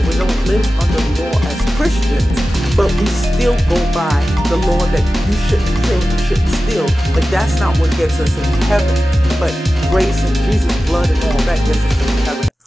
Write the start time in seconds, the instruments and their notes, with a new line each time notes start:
Already playing: detuned saw bass G#1, string section C4 A#4 G5, tine electric piano G#4
0.03 snare, high conga
0.10 tine electric piano A#3 C4 G4, closed hi-hat, ride
0.14 tine electric piano G#4
0.21 detuned saw bass D#1, cross-stick, ride
0.29 snare, closed hi-hat, ride
0.38 cross-stick
0.46 detuned saw bass G#1, closed hi-hat, ride, high conga
0.54 tine electric piano G3 A#3 C4 G#4
0.64 closed hi-hat, ride
0.81 kick, closed hi-hat, ride
0.88 tine electric piano A#3 C4 G4, snare, high conga
0.93 tine electric piano G#4
0.98 snare, closed hi-hat, ride
1.08 kick
1.15 closed hi-hat, ride
1.33 kick, closed hi-hat, ride
1.42 cross-stick, snare, high conga
1.49 tine electric piano G3 A#3 C4, closed hi-hat, ride
1.53 tine electric piano A#4
1.60 detuned saw bass D#1, cross-stick
1.67 snare, closed hi-hat, ride
1.77 cross-stick
1.85 detuned saw bass G#1, closed hi-hat, high conga
1.92 tine electric piano A#3 C4 G4
1.97 tine electric piano G#4
2.02 closed hi-hat, ride
2.20 kick, closed hi-hat
2.30 high conga
2.36 detuned saw bass D#1, tine electric piano G3 A#3 C4 C5, snare, closed hi-hat, ride
2.46 kick, snare
2.54 detuned saw bass C2, tine electric piano D#3 G3 D4 F4, snare, closed hi-hat, ride
2.63 snare, ride
2.71 detuned saw bass D#1, string section D4 G4 F5, kick, closed hi-hat, ride
2.81 snare
2.87 tine electric piano D#3 G3 D4, closed hi-hat, ride
2.91 tine electric piano F4
2.97 detuned saw bass A#1, cross-stick, ride
3.06 snare, closed hi-hat, ride
3.16 cross-stick
3.23 detuned saw bass D#1, marimba D#5, closed hi-hat, ride
3.32 tine electric piano D#3 G3 D4 F4, closed hi-hat
3.41 closed hi-hat, ride
3.58 kick, closed hi-hat, ride
3.66 tine electric piano D#3 G3 D4, snare
3.70 tine electric piano F4
3.76 marimba F5, snare, closed hi-hat, ride
3.93 open hi-hat, ride
4.10 kick, closed hi-hat, ride
4.20 snare
4.26 tine electric piano D#3 G3 D4, kick, closed hi-hat, ride
4.30 tine electric piano G4
4.37 detuned saw bass A#1, marimba A#5, cross-stick
4.45 snare, closed hi-hat, ride
4.54 cross-stick
4.62 detuned saw bass D#1, marimba G5, closed hi-hat, ride
4.70 tine electric piano D#3 G3 D4, closed hi-hat
4.74 tine electric piano F4
4.80 closed hi-hat, ride
4.97 kick, closed hi-hat, ride
5.06 closed hi-hat
5.14 snare, closed hi-hat, ride
5.24 detuned saw bass A#1, kick, snare
5.32 detuned saw bass D#1, open hi-hat, ride
5.49 detuned saw bass D#1, kick, closed hi-hat, ride
5.58 snare
5.64 tine electric piano D#3 G3 D4, closed hi-hat, ride
5.69 tine electric piano F4
5.76 detuned saw bass A#1, cross-stick, ride
5.84 snare, closed hi-hat, ride
5.93 cross-stick
6.01 detuned saw bass D#1, closed hi-hat, ride
6.10 tine electric piano D#3 G3 D4 F4, closed hi-hat
6.18 closed hi-hat, ride
6.35 kick, closed hi-hat, ride
6.43 tine electric piano D#3 G3 D4, snare
6.47 tine electric piano F4
6.53 snare, closed hi-hat, ride
6.70 open hi-hat, ride
6.88 string section D#4 C5, kick, closed hi-hat, ride
6.97 snare
7.03 tine electric piano D#3 C4 C#4, kick, closed hi-hat, ride
7.07 tine electric piano G#4
7.14 detuned saw bass C#2, cross-stick
7.22 snare, closed hi-hat, ride
7.32 cross-stick
7.40 detuned saw bass C#2, closed hi-hat, ride
7.47 tine electric piano D#3 C4 C#4, closed hi-hat
7.51 tine electric piano F4
7.57 closed hi-hat, ride
7.75 kick, closed hi-hat, ride
7.83 snare, closed hi-hat
7.91 snare, closed hi-hat, ride
8.01 detuned saw bass G#1, kick, ride
8.09 detuned saw bass C#2, open hi-hat, ride
8.26 detuned saw bass C#2, kick, closed hi-hat, ride
8.36 snare
8.42 tine electric piano D#3 C4 C#4, closed hi-hat, ride
8.46 tine electric piano F4
8.53 detuned saw bass G#1, cross-stick, ride
8.61 snare, closed hi-hat, ride
8.71 cross-stick
8.79 detuned saw bass C#2, marimba C#5, closed hi-hat, ride
8.87 tine electric piano D#3 C4 C#4 F4, closed hi-hat
8.96 closed hi-hat, ride
9.13 kick, closed hi-hat, ride
9.21 tine electric piano D#3 C4 C#4, snare
9.25 tine electric piano F4
9.30 marimba D#5, snare, closed hi-hat, ride
9.48 open hi-hat, ride
9.65 kick, closed hi-hat, ride
9.75 snare
9.81 tine electric piano D#3 C4 C#4, marimba F5, kick, closed hi-hat, ride
9.85 tine electric piano G#4
9.92 detuned saw bass G#1, cross-stick
10.00 snare, closed hi-hat, ride
10.10 cross-stick
10.17 detuned saw bass G#1, closed hi-hat, ride
10.25 tine electric piano A#3 C4 G4, closed hi-hat
10.29 tine electric piano G#4
10.35 string section C4 A#4 G5, closed hi-hat, ride
10.52 kick, closed hi-hat, ride
10.62 closed hi-hat
10.69 snare, closed hi-hat, ride
10.79 detuned saw bass D#1, kick, snare
10.87 detuned saw bass G#1, open hi-hat, ride
11.04 detuned saw bass G#1, kick, closed hi-hat, ride
11.14 snare
11.19 tine electric piano A#3 C4 G4, closed hi-hat, ride
11.23 tine electric piano G#4
11.30 detuned saw bass D#1, cross-stick, ride
11.39 snare, closed hi-hat, ride
11.48 cross-stick
11.56 detuned saw bass G#1, closed hi-hat, ride
11.64 tine electric piano G3 A#3 C4 G#4, closed hi-hat
11.73 closed hi-hat, ride
11.90 kick, snare, closed hi-hat, ride
11.98 tine electric piano A#3 C4 G4, snare, ride
12.02 tine electric piano G#4
12.08 snare, closed hi-hat, ride
12.17 snare, ride
12.25 open hi-hat, ride
12.43 kick, closed hi-hat, ride